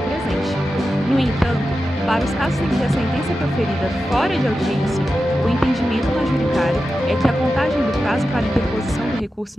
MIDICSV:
0, 0, Header, 1, 6, 480
1, 0, Start_track
1, 0, Tempo, 476569
1, 1266, Time_signature, 4, 2, 24, 8
1, 9264, End_track
2, 0, Start_track
2, 0, Title_t, "Tonewheel organ"
2, 0, Program_c, 0, 16
2, 0, Note_on_c, 0, 60, 62
2, 0, Note_on_c, 0, 65, 59
2, 0, Note_on_c, 0, 76, 56
2, 0, Note_on_c, 0, 81, 76
2, 279, Note_on_c, 0, 74, 56
2, 281, Note_off_c, 0, 76, 0
2, 282, Note_on_c, 0, 71, 62
2, 286, Note_off_c, 0, 60, 0
2, 287, Note_on_c, 0, 83, 77
2, 288, Note_off_c, 0, 65, 0
2, 288, Note_off_c, 0, 81, 0
2, 288, Note_on_c, 0, 67, 59
2, 1242, Note_off_c, 0, 74, 0
2, 1244, Note_off_c, 0, 71, 0
2, 1246, Note_off_c, 0, 83, 0
2, 1247, Note_off_c, 0, 67, 0
2, 1263, Note_on_c, 0, 76, 58
2, 1266, Note_on_c, 0, 72, 61
2, 1266, Note_on_c, 0, 81, 59
2, 1271, Note_on_c, 0, 65, 61
2, 2216, Note_off_c, 0, 81, 0
2, 2218, Note_off_c, 0, 65, 0
2, 2239, Note_on_c, 0, 84, 67
2, 2245, Note_on_c, 0, 67, 65
2, 2928, Note_off_c, 0, 72, 0
2, 2945, Note_off_c, 0, 84, 0
2, 2948, Note_off_c, 0, 67, 0
2, 2951, Note_on_c, 0, 72, 65
2, 2953, Note_on_c, 0, 81, 72
2, 2954, Note_on_c, 0, 65, 67
2, 4115, Note_off_c, 0, 76, 0
2, 4136, Note_off_c, 0, 72, 0
2, 4137, Note_off_c, 0, 81, 0
2, 4138, Note_off_c, 0, 65, 0
2, 4151, Note_on_c, 0, 67, 71
2, 4151, Note_on_c, 0, 74, 62
2, 4156, Note_on_c, 0, 71, 55
2, 4160, Note_on_c, 0, 83, 80
2, 5099, Note_off_c, 0, 67, 0
2, 5099, Note_off_c, 0, 74, 0
2, 5101, Note_off_c, 0, 71, 0
2, 5103, Note_off_c, 0, 83, 0
2, 5103, Note_on_c, 0, 76, 62
2, 5105, Note_on_c, 0, 81, 60
2, 5106, Note_on_c, 0, 60, 54
2, 5110, Note_on_c, 0, 65, 57
2, 6056, Note_off_c, 0, 81, 0
2, 6058, Note_off_c, 0, 65, 0
2, 6072, Note_on_c, 0, 84, 82
2, 6083, Note_on_c, 0, 67, 67
2, 6782, Note_off_c, 0, 84, 0
2, 6787, Note_off_c, 0, 67, 0
2, 6808, Note_on_c, 0, 81, 68
2, 6811, Note_on_c, 0, 65, 67
2, 7955, Note_off_c, 0, 76, 0
2, 7957, Note_off_c, 0, 60, 0
2, 7985, Note_off_c, 0, 81, 0
2, 7986, Note_off_c, 0, 65, 0
2, 8004, Note_on_c, 0, 71, 60
2, 8004, Note_on_c, 0, 83, 78
2, 8005, Note_on_c, 0, 67, 70
2, 8008, Note_on_c, 0, 74, 65
2, 8461, Note_off_c, 0, 67, 0
2, 8470, Note_off_c, 0, 71, 0
2, 8472, Note_off_c, 0, 74, 0
2, 8473, Note_on_c, 0, 67, 63
2, 8473, Note_on_c, 0, 72, 50
2, 8486, Note_on_c, 0, 76, 57
2, 8945, Note_off_c, 0, 67, 0
2, 8945, Note_off_c, 0, 72, 0
2, 8945, Note_off_c, 0, 83, 0
2, 8951, Note_off_c, 0, 76, 0
2, 8951, Note_on_c, 0, 54, 59
2, 8952, Note_on_c, 0, 62, 52
2, 8953, Note_on_c, 0, 57, 52
2, 8958, Note_on_c, 0, 74, 56
2, 8964, Note_on_c, 0, 69, 53
2, 9264, Note_off_c, 0, 54, 0
2, 9264, Note_off_c, 0, 57, 0
2, 9264, Note_off_c, 0, 62, 0
2, 9264, Note_off_c, 0, 69, 0
2, 9264, Note_off_c, 0, 74, 0
2, 9264, End_track
3, 0, Start_track
3, 0, Title_t, "Analog synth lead"
3, 0, Program_c, 1, 81
3, 0, Note_on_c, 1, 69, 93
3, 265, Note_off_c, 1, 69, 0
3, 300, Note_on_c, 1, 71, 71
3, 804, Note_off_c, 1, 71, 0
3, 804, Note_on_c, 1, 69, 71
3, 983, Note_off_c, 1, 69, 0
3, 4862, Note_on_c, 1, 71, 84
3, 5087, Note_off_c, 1, 71, 0
3, 5118, Note_on_c, 1, 72, 106
3, 5558, Note_off_c, 1, 72, 0
3, 5601, Note_on_c, 1, 71, 95
3, 6040, Note_off_c, 1, 71, 0
3, 6082, Note_on_c, 1, 72, 95
3, 6807, Note_on_c, 1, 74, 103
3, 6822, Note_off_c, 1, 72, 0
3, 7036, Note_off_c, 1, 74, 0
3, 7045, Note_on_c, 1, 72, 107
3, 7758, Note_on_c, 1, 74, 110
3, 7773, Note_off_c, 1, 72, 0
3, 8232, Note_off_c, 1, 74, 0
3, 9264, End_track
4, 0, Start_track
4, 0, Title_t, "Overdriven electric guitar"
4, 0, Program_c, 2, 29
4, 0, Note_on_c, 2, 53, 70
4, 57, Note_on_c, 2, 65, 63
4, 69, Note_on_c, 2, 60, 61
4, 75, Note_on_c, 2, 57, 55
4, 288, Note_off_c, 2, 65, 0
4, 289, Note_off_c, 2, 53, 0
4, 293, Note_on_c, 2, 55, 97
4, 294, Note_off_c, 2, 60, 0
4, 297, Note_off_c, 2, 57, 0
4, 302, Note_on_c, 2, 59, 99
4, 311, Note_on_c, 2, 62, 88
4, 317, Note_on_c, 2, 67, 94
4, 534, Note_off_c, 2, 67, 0
4, 546, Note_on_c, 2, 67, 75
4, 548, Note_off_c, 2, 62, 0
4, 553, Note_off_c, 2, 59, 0
4, 560, Note_on_c, 2, 62, 56
4, 565, Note_on_c, 2, 59, 58
4, 769, Note_off_c, 2, 55, 0
4, 781, Note_on_c, 2, 55, 79
4, 783, Note_off_c, 2, 59, 0
4, 785, Note_off_c, 2, 62, 0
4, 795, Note_on_c, 2, 59, 86
4, 797, Note_off_c, 2, 67, 0
4, 797, Note_on_c, 2, 62, 98
4, 809, Note_on_c, 2, 67, 90
4, 1249, Note_off_c, 2, 55, 0
4, 1256, Note_off_c, 2, 59, 0
4, 1257, Note_off_c, 2, 62, 0
4, 1259, Note_on_c, 2, 53, 80
4, 1263, Note_off_c, 2, 67, 0
4, 1266, Note_on_c, 2, 57, 90
4, 1274, Note_on_c, 2, 60, 99
4, 1283, Note_on_c, 2, 65, 102
4, 1727, Note_off_c, 2, 53, 0
4, 1737, Note_off_c, 2, 57, 0
4, 1738, Note_off_c, 2, 60, 0
4, 1739, Note_on_c, 2, 53, 66
4, 1748, Note_off_c, 2, 65, 0
4, 1749, Note_on_c, 2, 57, 75
4, 1750, Note_on_c, 2, 60, 80
4, 1760, Note_on_c, 2, 65, 78
4, 1965, Note_off_c, 2, 65, 0
4, 1977, Note_off_c, 2, 60, 0
4, 1977, Note_on_c, 2, 65, 73
4, 1989, Note_on_c, 2, 60, 62
4, 1990, Note_off_c, 2, 57, 0
4, 2002, Note_on_c, 2, 57, 53
4, 2206, Note_off_c, 2, 65, 0
4, 2208, Note_off_c, 2, 53, 0
4, 2213, Note_off_c, 2, 60, 0
4, 2219, Note_off_c, 2, 57, 0
4, 2222, Note_on_c, 2, 48, 88
4, 2229, Note_on_c, 2, 52, 83
4, 2234, Note_on_c, 2, 55, 92
4, 2237, Note_on_c, 2, 60, 103
4, 2244, Note_on_c, 2, 64, 105
4, 2444, Note_off_c, 2, 64, 0
4, 2452, Note_off_c, 2, 60, 0
4, 2456, Note_on_c, 2, 64, 57
4, 2464, Note_on_c, 2, 60, 58
4, 2465, Note_off_c, 2, 55, 0
4, 2477, Note_on_c, 2, 55, 59
4, 2687, Note_off_c, 2, 48, 0
4, 2699, Note_off_c, 2, 52, 0
4, 2699, Note_off_c, 2, 55, 0
4, 2699, Note_on_c, 2, 48, 98
4, 2708, Note_off_c, 2, 60, 0
4, 2711, Note_on_c, 2, 52, 85
4, 2711, Note_on_c, 2, 55, 98
4, 2716, Note_off_c, 2, 64, 0
4, 2720, Note_on_c, 2, 60, 101
4, 2728, Note_on_c, 2, 64, 91
4, 2928, Note_off_c, 2, 48, 0
4, 2934, Note_off_c, 2, 52, 0
4, 2934, Note_off_c, 2, 55, 0
4, 2935, Note_off_c, 2, 60, 0
4, 2938, Note_off_c, 2, 64, 0
4, 2942, Note_on_c, 2, 65, 85
4, 2947, Note_on_c, 2, 60, 81
4, 2956, Note_on_c, 2, 57, 79
4, 2961, Note_on_c, 2, 53, 79
4, 3169, Note_off_c, 2, 53, 0
4, 3177, Note_off_c, 2, 57, 0
4, 3181, Note_off_c, 2, 60, 0
4, 3181, Note_on_c, 2, 53, 88
4, 3187, Note_off_c, 2, 65, 0
4, 3189, Note_on_c, 2, 57, 95
4, 3193, Note_on_c, 2, 60, 97
4, 3199, Note_on_c, 2, 65, 96
4, 3644, Note_off_c, 2, 53, 0
4, 3656, Note_off_c, 2, 57, 0
4, 3656, Note_on_c, 2, 53, 80
4, 3664, Note_off_c, 2, 60, 0
4, 3668, Note_on_c, 2, 57, 84
4, 3669, Note_off_c, 2, 65, 0
4, 3676, Note_on_c, 2, 60, 72
4, 3682, Note_on_c, 2, 65, 79
4, 3888, Note_off_c, 2, 65, 0
4, 3900, Note_on_c, 2, 65, 70
4, 3901, Note_off_c, 2, 60, 0
4, 3911, Note_off_c, 2, 57, 0
4, 3913, Note_on_c, 2, 60, 57
4, 3924, Note_on_c, 2, 57, 57
4, 4126, Note_off_c, 2, 53, 0
4, 4128, Note_off_c, 2, 65, 0
4, 4135, Note_off_c, 2, 60, 0
4, 4140, Note_off_c, 2, 57, 0
4, 4141, Note_on_c, 2, 55, 90
4, 4151, Note_on_c, 2, 59, 101
4, 4159, Note_on_c, 2, 62, 110
4, 4163, Note_on_c, 2, 67, 105
4, 4367, Note_off_c, 2, 67, 0
4, 4379, Note_on_c, 2, 67, 65
4, 4384, Note_off_c, 2, 62, 0
4, 4390, Note_off_c, 2, 59, 0
4, 4396, Note_on_c, 2, 62, 66
4, 4402, Note_on_c, 2, 59, 58
4, 4604, Note_off_c, 2, 55, 0
4, 4614, Note_off_c, 2, 59, 0
4, 4616, Note_on_c, 2, 55, 84
4, 4622, Note_off_c, 2, 62, 0
4, 4624, Note_off_c, 2, 67, 0
4, 4626, Note_on_c, 2, 59, 81
4, 4635, Note_on_c, 2, 62, 95
4, 4636, Note_on_c, 2, 67, 110
4, 5086, Note_off_c, 2, 55, 0
4, 5091, Note_off_c, 2, 59, 0
4, 5096, Note_off_c, 2, 62, 0
4, 5097, Note_off_c, 2, 67, 0
4, 5099, Note_on_c, 2, 53, 90
4, 5109, Note_on_c, 2, 57, 88
4, 5116, Note_on_c, 2, 60, 99
4, 5122, Note_on_c, 2, 65, 106
4, 5573, Note_off_c, 2, 53, 0
4, 5576, Note_off_c, 2, 57, 0
4, 5585, Note_on_c, 2, 53, 82
4, 5586, Note_off_c, 2, 60, 0
4, 5589, Note_on_c, 2, 57, 80
4, 5590, Note_off_c, 2, 65, 0
4, 5598, Note_on_c, 2, 60, 80
4, 5602, Note_on_c, 2, 65, 92
4, 5812, Note_off_c, 2, 65, 0
4, 5824, Note_off_c, 2, 60, 0
4, 5825, Note_on_c, 2, 65, 68
4, 5834, Note_off_c, 2, 57, 0
4, 5836, Note_on_c, 2, 60, 64
4, 5846, Note_on_c, 2, 57, 60
4, 6051, Note_off_c, 2, 53, 0
4, 6051, Note_off_c, 2, 65, 0
4, 6055, Note_on_c, 2, 48, 92
4, 6056, Note_off_c, 2, 60, 0
4, 6056, Note_on_c, 2, 52, 93
4, 6061, Note_off_c, 2, 57, 0
4, 6065, Note_on_c, 2, 55, 103
4, 6071, Note_on_c, 2, 60, 91
4, 6075, Note_on_c, 2, 64, 111
4, 6275, Note_off_c, 2, 64, 0
4, 6286, Note_off_c, 2, 60, 0
4, 6287, Note_on_c, 2, 64, 63
4, 6295, Note_off_c, 2, 55, 0
4, 6299, Note_on_c, 2, 60, 54
4, 6307, Note_on_c, 2, 55, 60
4, 6521, Note_off_c, 2, 48, 0
4, 6527, Note_off_c, 2, 52, 0
4, 6531, Note_off_c, 2, 55, 0
4, 6533, Note_on_c, 2, 48, 84
4, 6538, Note_off_c, 2, 60, 0
4, 6539, Note_off_c, 2, 64, 0
4, 6539, Note_on_c, 2, 52, 103
4, 6543, Note_on_c, 2, 55, 93
4, 6550, Note_on_c, 2, 60, 92
4, 6551, Note_on_c, 2, 64, 89
4, 6765, Note_off_c, 2, 48, 0
4, 6768, Note_off_c, 2, 52, 0
4, 6768, Note_off_c, 2, 64, 0
4, 6770, Note_off_c, 2, 55, 0
4, 6773, Note_off_c, 2, 60, 0
4, 6773, Note_on_c, 2, 65, 79
4, 6784, Note_on_c, 2, 60, 89
4, 6788, Note_on_c, 2, 57, 77
4, 6797, Note_on_c, 2, 53, 70
4, 7008, Note_off_c, 2, 53, 0
4, 7011, Note_off_c, 2, 57, 0
4, 7020, Note_on_c, 2, 53, 79
4, 7022, Note_off_c, 2, 60, 0
4, 7023, Note_on_c, 2, 57, 99
4, 7028, Note_off_c, 2, 65, 0
4, 7034, Note_on_c, 2, 60, 90
4, 7041, Note_on_c, 2, 65, 98
4, 7486, Note_off_c, 2, 53, 0
4, 7497, Note_off_c, 2, 57, 0
4, 7498, Note_on_c, 2, 53, 76
4, 7501, Note_off_c, 2, 60, 0
4, 7507, Note_off_c, 2, 65, 0
4, 7509, Note_on_c, 2, 57, 76
4, 7513, Note_on_c, 2, 60, 77
4, 7519, Note_on_c, 2, 65, 80
4, 7727, Note_off_c, 2, 65, 0
4, 7739, Note_off_c, 2, 60, 0
4, 7739, Note_on_c, 2, 65, 74
4, 7751, Note_on_c, 2, 60, 69
4, 7752, Note_off_c, 2, 57, 0
4, 7764, Note_on_c, 2, 57, 57
4, 7967, Note_off_c, 2, 53, 0
4, 7968, Note_off_c, 2, 65, 0
4, 7974, Note_off_c, 2, 60, 0
4, 7980, Note_off_c, 2, 57, 0
4, 7983, Note_on_c, 2, 43, 97
4, 7989, Note_on_c, 2, 50, 92
4, 7999, Note_on_c, 2, 55, 105
4, 8002, Note_on_c, 2, 59, 109
4, 8003, Note_on_c, 2, 62, 92
4, 8218, Note_off_c, 2, 62, 0
4, 8228, Note_off_c, 2, 59, 0
4, 8230, Note_on_c, 2, 62, 61
4, 8235, Note_off_c, 2, 55, 0
4, 8240, Note_on_c, 2, 59, 65
4, 8247, Note_on_c, 2, 55, 60
4, 8450, Note_off_c, 2, 43, 0
4, 8453, Note_off_c, 2, 50, 0
4, 8453, Note_off_c, 2, 62, 0
4, 8458, Note_off_c, 2, 59, 0
4, 8462, Note_off_c, 2, 55, 0
4, 8466, Note_on_c, 2, 48, 93
4, 8473, Note_on_c, 2, 55, 89
4, 8478, Note_on_c, 2, 60, 107
4, 8485, Note_on_c, 2, 64, 103
4, 8931, Note_off_c, 2, 48, 0
4, 8935, Note_off_c, 2, 55, 0
4, 8938, Note_off_c, 2, 60, 0
4, 8941, Note_off_c, 2, 64, 0
4, 8950, Note_on_c, 2, 50, 94
4, 8952, Note_on_c, 2, 57, 90
4, 8954, Note_on_c, 2, 62, 97
4, 9176, Note_off_c, 2, 50, 0
4, 9180, Note_on_c, 2, 53, 75
4, 9182, Note_off_c, 2, 57, 0
4, 9183, Note_off_c, 2, 62, 0
4, 9188, Note_on_c, 2, 60, 86
4, 9190, Note_on_c, 2, 65, 88
4, 9264, Note_off_c, 2, 53, 0
4, 9264, Note_off_c, 2, 60, 0
4, 9264, Note_off_c, 2, 65, 0
4, 9264, End_track
5, 0, Start_track
5, 0, Title_t, "Picked electric bass"
5, 0, Program_c, 3, 34
5, 59, Note_on_c, 3, 36, 84
5, 169, Note_off_c, 3, 36, 0
5, 302, Note_on_c, 3, 43, 79
5, 515, Note_off_c, 3, 43, 0
5, 659, Note_on_c, 3, 40, 86
5, 768, Note_off_c, 3, 40, 0
5, 781, Note_on_c, 3, 43, 84
5, 999, Note_off_c, 3, 43, 0
5, 1022, Note_on_c, 3, 42, 72
5, 1240, Note_off_c, 3, 42, 0
5, 1268, Note_on_c, 3, 41, 85
5, 1583, Note_off_c, 3, 41, 0
5, 1627, Note_on_c, 3, 41, 73
5, 1943, Note_off_c, 3, 41, 0
5, 1981, Note_on_c, 3, 43, 81
5, 2194, Note_off_c, 3, 43, 0
5, 2230, Note_on_c, 3, 36, 93
5, 2544, Note_off_c, 3, 36, 0
5, 2583, Note_on_c, 3, 36, 78
5, 2901, Note_off_c, 3, 36, 0
5, 2948, Note_on_c, 3, 41, 84
5, 3158, Note_off_c, 3, 41, 0
5, 3185, Note_on_c, 3, 41, 91
5, 3556, Note_off_c, 3, 41, 0
5, 3556, Note_on_c, 3, 40, 86
5, 3868, Note_off_c, 3, 40, 0
5, 3905, Note_on_c, 3, 36, 90
5, 4011, Note_off_c, 3, 36, 0
5, 4155, Note_on_c, 3, 43, 91
5, 4362, Note_off_c, 3, 43, 0
5, 4505, Note_on_c, 3, 40, 80
5, 4716, Note_off_c, 3, 40, 0
5, 4862, Note_on_c, 3, 38, 93
5, 4969, Note_off_c, 3, 38, 0
5, 5114, Note_on_c, 3, 41, 84
5, 5427, Note_off_c, 3, 41, 0
5, 5472, Note_on_c, 3, 41, 80
5, 5786, Note_off_c, 3, 41, 0
5, 5826, Note_on_c, 3, 38, 80
5, 6037, Note_off_c, 3, 38, 0
5, 6073, Note_on_c, 3, 36, 101
5, 6386, Note_off_c, 3, 36, 0
5, 6429, Note_on_c, 3, 38, 90
5, 6744, Note_off_c, 3, 38, 0
5, 6796, Note_on_c, 3, 41, 85
5, 7002, Note_off_c, 3, 41, 0
5, 7028, Note_on_c, 3, 41, 102
5, 7382, Note_off_c, 3, 41, 0
5, 7382, Note_on_c, 3, 40, 88
5, 7700, Note_off_c, 3, 40, 0
5, 7755, Note_on_c, 3, 36, 90
5, 7856, Note_off_c, 3, 36, 0
5, 7992, Note_on_c, 3, 43, 90
5, 8200, Note_off_c, 3, 43, 0
5, 8344, Note_on_c, 3, 40, 82
5, 8450, Note_off_c, 3, 40, 0
5, 8469, Note_on_c, 3, 36, 107
5, 8679, Note_off_c, 3, 36, 0
5, 8693, Note_on_c, 3, 36, 90
5, 8804, Note_off_c, 3, 36, 0
5, 8949, Note_on_c, 3, 38, 82
5, 9171, Note_off_c, 3, 38, 0
5, 9186, Note_on_c, 3, 41, 86
5, 9264, Note_off_c, 3, 41, 0
5, 9264, End_track
6, 0, Start_track
6, 0, Title_t, "Drums"
6, 187, Note_on_c, 9, 43, 67
6, 288, Note_off_c, 9, 43, 0
6, 298, Note_on_c, 9, 43, 86
6, 306, Note_on_c, 9, 36, 101
6, 398, Note_off_c, 9, 43, 0
6, 407, Note_off_c, 9, 36, 0
6, 421, Note_on_c, 9, 43, 83
6, 522, Note_off_c, 9, 43, 0
6, 539, Note_on_c, 9, 43, 79
6, 539, Note_on_c, 9, 47, 75
6, 639, Note_off_c, 9, 43, 0
6, 639, Note_off_c, 9, 47, 0
6, 662, Note_on_c, 9, 43, 75
6, 763, Note_off_c, 9, 43, 0
6, 786, Note_on_c, 9, 38, 78
6, 887, Note_off_c, 9, 38, 0
6, 899, Note_on_c, 9, 47, 77
6, 999, Note_off_c, 9, 47, 0
6, 1019, Note_on_c, 9, 43, 88
6, 1119, Note_off_c, 9, 43, 0
6, 1150, Note_on_c, 9, 47, 77
6, 1250, Note_off_c, 9, 47, 0
6, 1265, Note_on_c, 9, 43, 82
6, 1266, Note_on_c, 9, 36, 99
6, 1365, Note_off_c, 9, 43, 0
6, 1367, Note_off_c, 9, 36, 0
6, 1380, Note_on_c, 9, 43, 79
6, 1481, Note_off_c, 9, 43, 0
6, 1502, Note_on_c, 9, 43, 82
6, 1502, Note_on_c, 9, 47, 84
6, 1602, Note_off_c, 9, 43, 0
6, 1602, Note_off_c, 9, 47, 0
6, 1616, Note_on_c, 9, 43, 83
6, 1716, Note_off_c, 9, 43, 0
6, 2219, Note_on_c, 9, 43, 80
6, 2228, Note_on_c, 9, 36, 102
6, 2320, Note_off_c, 9, 43, 0
6, 2329, Note_off_c, 9, 36, 0
6, 2347, Note_on_c, 9, 43, 77
6, 2447, Note_off_c, 9, 43, 0
6, 2470, Note_on_c, 9, 43, 77
6, 2470, Note_on_c, 9, 47, 82
6, 2570, Note_off_c, 9, 43, 0
6, 2570, Note_off_c, 9, 47, 0
6, 2594, Note_on_c, 9, 43, 84
6, 2694, Note_off_c, 9, 43, 0
6, 2727, Note_on_c, 9, 38, 84
6, 2828, Note_off_c, 9, 38, 0
6, 2838, Note_on_c, 9, 47, 79
6, 2939, Note_off_c, 9, 47, 0
6, 2952, Note_on_c, 9, 36, 97
6, 2955, Note_on_c, 9, 43, 81
6, 3053, Note_off_c, 9, 36, 0
6, 3056, Note_off_c, 9, 43, 0
6, 3187, Note_on_c, 9, 43, 89
6, 3288, Note_off_c, 9, 43, 0
6, 3308, Note_on_c, 9, 43, 74
6, 3408, Note_off_c, 9, 43, 0
6, 3433, Note_on_c, 9, 43, 85
6, 3433, Note_on_c, 9, 47, 77
6, 3534, Note_off_c, 9, 43, 0
6, 3534, Note_off_c, 9, 47, 0
6, 3557, Note_on_c, 9, 43, 88
6, 3658, Note_off_c, 9, 43, 0
6, 4037, Note_on_c, 9, 43, 65
6, 4137, Note_off_c, 9, 43, 0
6, 4146, Note_on_c, 9, 43, 80
6, 4153, Note_on_c, 9, 36, 102
6, 4247, Note_off_c, 9, 43, 0
6, 4254, Note_off_c, 9, 36, 0
6, 4274, Note_on_c, 9, 43, 83
6, 4374, Note_off_c, 9, 43, 0
6, 4393, Note_on_c, 9, 43, 74
6, 4393, Note_on_c, 9, 47, 75
6, 4494, Note_off_c, 9, 43, 0
6, 4494, Note_off_c, 9, 47, 0
6, 4511, Note_on_c, 9, 43, 80
6, 4612, Note_off_c, 9, 43, 0
6, 4641, Note_on_c, 9, 38, 80
6, 4742, Note_off_c, 9, 38, 0
6, 4756, Note_on_c, 9, 47, 85
6, 4857, Note_off_c, 9, 47, 0
6, 4868, Note_on_c, 9, 43, 77
6, 4969, Note_off_c, 9, 43, 0
6, 4985, Note_on_c, 9, 47, 75
6, 5086, Note_off_c, 9, 47, 0
6, 5108, Note_on_c, 9, 43, 89
6, 5113, Note_on_c, 9, 36, 119
6, 5209, Note_off_c, 9, 43, 0
6, 5213, Note_off_c, 9, 36, 0
6, 5226, Note_on_c, 9, 43, 78
6, 5327, Note_off_c, 9, 43, 0
6, 5342, Note_on_c, 9, 43, 86
6, 5342, Note_on_c, 9, 47, 79
6, 5442, Note_off_c, 9, 43, 0
6, 5442, Note_off_c, 9, 47, 0
6, 5465, Note_on_c, 9, 43, 85
6, 5566, Note_off_c, 9, 43, 0
6, 6072, Note_on_c, 9, 43, 85
6, 6075, Note_on_c, 9, 36, 111
6, 6172, Note_off_c, 9, 43, 0
6, 6175, Note_off_c, 9, 36, 0
6, 6191, Note_on_c, 9, 43, 81
6, 6292, Note_off_c, 9, 43, 0
6, 6312, Note_on_c, 9, 43, 83
6, 6312, Note_on_c, 9, 47, 83
6, 6413, Note_off_c, 9, 43, 0
6, 6413, Note_off_c, 9, 47, 0
6, 6438, Note_on_c, 9, 43, 76
6, 6539, Note_off_c, 9, 43, 0
6, 6576, Note_on_c, 9, 38, 84
6, 6677, Note_off_c, 9, 38, 0
6, 6684, Note_on_c, 9, 47, 76
6, 6785, Note_off_c, 9, 47, 0
6, 6796, Note_on_c, 9, 36, 99
6, 6797, Note_on_c, 9, 43, 76
6, 6896, Note_off_c, 9, 36, 0
6, 6898, Note_off_c, 9, 43, 0
6, 7037, Note_on_c, 9, 43, 87
6, 7138, Note_off_c, 9, 43, 0
6, 7159, Note_on_c, 9, 43, 87
6, 7260, Note_off_c, 9, 43, 0
6, 7287, Note_on_c, 9, 43, 72
6, 7287, Note_on_c, 9, 47, 70
6, 7388, Note_off_c, 9, 43, 0
6, 7388, Note_off_c, 9, 47, 0
6, 7411, Note_on_c, 9, 43, 76
6, 7512, Note_off_c, 9, 43, 0
6, 7879, Note_on_c, 9, 43, 64
6, 7980, Note_off_c, 9, 43, 0
6, 7995, Note_on_c, 9, 36, 110
6, 7999, Note_on_c, 9, 43, 85
6, 8096, Note_off_c, 9, 36, 0
6, 8099, Note_off_c, 9, 43, 0
6, 8112, Note_on_c, 9, 43, 83
6, 8212, Note_off_c, 9, 43, 0
6, 8231, Note_on_c, 9, 43, 75
6, 8231, Note_on_c, 9, 47, 78
6, 8332, Note_off_c, 9, 43, 0
6, 8332, Note_off_c, 9, 47, 0
6, 8345, Note_on_c, 9, 43, 91
6, 8445, Note_off_c, 9, 43, 0
6, 8468, Note_on_c, 9, 36, 66
6, 8569, Note_off_c, 9, 36, 0
6, 8702, Note_on_c, 9, 45, 76
6, 8802, Note_off_c, 9, 45, 0
6, 8826, Note_on_c, 9, 43, 82
6, 8927, Note_off_c, 9, 43, 0
6, 8947, Note_on_c, 9, 43, 79
6, 8950, Note_on_c, 9, 36, 103
6, 9048, Note_off_c, 9, 43, 0
6, 9051, Note_off_c, 9, 36, 0
6, 9264, End_track
0, 0, End_of_file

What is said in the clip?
presente. No entanto, para os casos em que a sentença é proferida fora de audiência, o entendimento majoritário é que a contagem do prazo para interposição do recurso